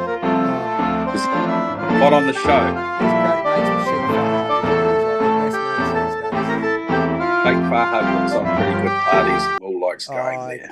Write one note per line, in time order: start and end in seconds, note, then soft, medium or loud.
0.00 0.79 F4 loud
0.07 0.15 A#3 medium
0.07 0.14 A#4 loud
0.22 0.46 C2 medium
0.22 0.46 C3 medium
0.22 0.46 F3 medium
0.22 0.46 A3 medium
0.22 1.02 A3 medium
0.22 0.46 C4 medium
0.22 0.47 F4 medium
0.22 0.47 A4 medium
0.22 1.02 A4 loud
0.77 1.02 D2 medium
0.77 1.02 D3 medium
0.77 1.02 F3 medium
0.77 1.01 C4 medium
0.77 1.02 C4 medium
0.77 1.88 D4 loud
0.77 1.01 D4 medium
0.77 1.02 D4 medium
0.77 1.01 F4 medium
0.77 1.02 A4 medium
1.06 1.45 C4 medium
1.06 1.45 C5 loud
1.32 1.56 A1 medium
1.32 1.56 A2 medium
1.32 1.56 F3 medium
1.32 1.56 C4 medium
1.32 1.56 D4 medium
1.32 1.56 F4 medium
1.32 1.56 A4 medium
1.48 1.74 E4 medium
1.48 1.73 E5 medium
1.69 1.75 G1 medium
1.74 1.82 G#1 medium
1.79 1.90 F4 medium
1.79 1.90 F5 medium
1.83 1.89 A1 medium
1.89 2.12 A#1 medium
1.89 2.12 A#2 medium
1.89 2.12 F3 medium
1.89 2.12 A#3 medium
1.89 2.40 D4 medium
1.89 2.12 D4 medium
1.89 2.12 A4 loud
1.89 2.13 A4 medium
1.94 2.30 A4 medium
1.94 2.30 A5 loud
2.36 2.72 G4 medium
2.36 2.72 G5 loud
2.44 2.68 F1 medium
2.44 2.67 F2 loud
2.44 2.67 F3 medium
2.44 2.67 A#3 medium
2.44 2.68 A#3 medium
2.44 2.67 D4 medium
2.44 2.68 D4 medium
2.44 3.02 F4 loud
2.44 2.67 A4 loud
2.44 2.68 A4 loud
2.76 3.00 F4 medium
2.76 3.00 F5 loud
2.99 3.23 A#1 loud
2.99 3.23 A#2 loud
2.99 3.23 G3 medium
2.99 3.22 A#3 medium
2.99 3.23 A#3 medium
2.99 3.23 D4 medium
2.99 3.22 G4 medium
2.99 4.11 G4 loud
2.99 3.22 A4 loud
2.99 3.24 A4 loud
3.04 3.40 E4 medium
3.04 3.40 E5 loud
3.45 3.82 D4 medium
3.45 3.82 D5 loud
3.54 3.79 A#1 medium
3.54 3.79 A#2 medium
3.54 3.79 G3 medium
3.54 3.78 A#3 loud
3.54 3.79 A#3 medium
3.54 3.79 D4 medium
3.54 3.78 G4 medium
3.54 3.78 A4 loud
3.54 3.79 A4 medium
3.86 3.97 F#1 medium
3.86 4.10 C4 medium
3.86 4.10 C5 loud
3.97 4.04 G1 medium
4.02 4.10 G#1 medium
4.08 4.33 A1 loud
4.08 4.33 A2 loud
4.08 4.33 E3 medium
4.08 4.33 A3 medium
4.08 4.33 D4 medium
4.08 4.34 D4 medium
4.08 4.34 E4 medium
4.08 4.33 A4 loud
4.08 4.34 A4 medium
4.08 5.18 A4 loud
4.15 4.22 C4 medium
4.15 4.22 C5 medium
4.32 4.40 E4 medium
4.32 4.40 E5 loud
4.49 4.60 D4 medium
4.49 4.59 D5 loud
4.61 4.88 E1 loud
4.61 4.88 E2 loud
4.61 4.88 E3 medium
4.61 4.88 A3 medium
4.61 4.88 D4 medium
4.61 4.88 A4 loud
4.61 4.67 A#4 medium
4.65 4.89 D4 medium
4.65 4.89 E4 medium
4.65 4.89 A4 loud
4.69 5.48 A3 medium
4.69 5.47 A4 loud
5.20 5.44 A1 medium
5.20 5.44 A2 medium
5.20 5.44 E3 medium
5.20 5.44 A3 medium
5.20 5.44 C#4 medium
5.20 5.45 C#4 medium
5.20 5.45 E4 medium
5.20 5.44 A4 medium
5.20 5.45 A4 medium
5.20 6.02 A4 loud
5.53 5.91 G4 medium
5.53 5.95 G5 loud
5.77 6.01 E1 medium
5.77 6.01 E2 medium
5.77 6.01 E3 medium
5.77 6.01 A3 medium
5.77 6.01 C#4 medium
5.77 6.01 E4 medium
5.77 6.01 A4 medium
5.77 6.02 A4 medium
5.95 6.20 A4 medium
5.95 6.20 A5 medium
6.23 6.29 A4 medium
6.23 6.29 A5 medium
6.32 6.57 A1 medium
6.32 6.56 A2 loud
6.32 6.56 E3 medium
6.32 6.56 A3 medium
6.32 6.57 C4 medium
6.32 7.46 E4 loud
6.32 6.57 G4 medium
6.32 6.41 G4 medium
6.32 6.57 A4 medium
6.36 6.42 G5 loud
6.49 6.55 A#4 medium
6.49 6.55 A#5 loud
6.63 6.76 A4 medium
6.63 6.75 A5 loud
6.88 7.13 E1 medium
6.88 7.13 E2 medium
6.88 7.13 E3 medium
6.88 7.13 A3 medium
6.88 7.12 C4 medium
6.88 7.13 C4 medium
6.88 7.12 G4 medium
6.88 7.13 G4 medium
6.88 7.12 A4 loud
6.93 7.05 G4 medium
6.93 7.05 G5 loud
7.20 7.58 F4 medium
7.20 7.58 F5 loud
7.44 7.69 F2 medium
7.44 7.69 F3 medium
7.44 7.68 A3 medium
7.44 7.69 A3 medium
7.44 7.69 C4 medium
7.44 7.69 F4 medium
7.44 8.58 F4 loud
7.44 7.69 G4 medium
7.62 7.68 G4 medium
7.62 7.68 G5 medium
7.76 8.27 F4 medium
7.76 8.32 F5 loud
8.00 8.24 C2 medium
8.00 8.24 C3 medium
8.00 8.24 F3 medium
8.00 8.24 A3 medium
8.00 8.25 A3 medium
8.00 8.24 C4 medium
8.00 8.25 F4 medium
8.00 8.24 G4 medium
8.00 8.25 G4 loud
8.31 8.37 D4 medium
8.31 8.37 D5 medium
8.35 8.43 E2 medium
8.42 8.50 F2 medium
8.42 8.57 E4 medium
8.42 8.57 E5 medium
8.49 8.56 F#2 medium
8.56 8.80 G1 loud
8.56 8.80 G2 medium
8.56 8.80 F3 medium
8.56 8.80 A#3 medium
8.56 8.80 D4 medium
8.56 8.80 F4 medium
8.56 9.58 G4 loud
8.56 8.80 G4 loud
8.56 8.81 G4 medium
8.73 8.79 F4 medium
8.73 8.79 F5 medium
8.86 9.58 G4 loud
8.86 9.58 G5 loud
9.12 9.36 D2 medium
9.12 9.36 D3 medium
9.12 9.35 F3 medium
9.12 9.35 A#3 medium
9.12 9.36 D4 medium
9.12 9.36 F4 medium
9.12 9.36 G4 medium